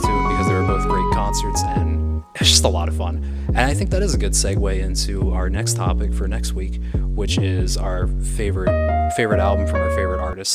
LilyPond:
<<
  \new Staff \with { instrumentName = "Grand piano" } { \time 4/4 \key des \mixolydian \tempo 4 = 139 ces'''8 des'''4 ees'''8 ces'''8 bes''4 aes''8 | r1 | r1 | r1 |
r1 | ees''8 f''4 ees''4 des''4. | }
  \new Staff \with { instrumentName = "Flute" } { \time 4/4 \key des \mixolydian ges''2 r2 | r1 | r1 | r1 |
r1 | r1 | }
  \new Staff \with { instrumentName = "String section" } { \time 4/4 \key des \mixolydian <ges des' aes'>1 | r1 | r1 | r1 |
r1 | r1 | }
  \new Staff \with { instrumentName = "808-style bass" } { \clef bass \time 4/4 \key des \mixolydian ges,,8. ges,16 ges,8 ges,,4 ges,,4 ges,16 ges,,16 | ees,4 r8 ees,4.~ ees,16 des,8. | aes,,8 aes,16 aes,,16 aes,,8 aes,,8. aes,16 aes,,4. | bes,,8. bes,8. bes,,2~ bes,,8 |
ges,,8. ges,16 ges,8 ges,,4 ges,,4 ges,16 ges,,16 | ees,4 r8 ees,4.~ ees,16 des,8. | }
>>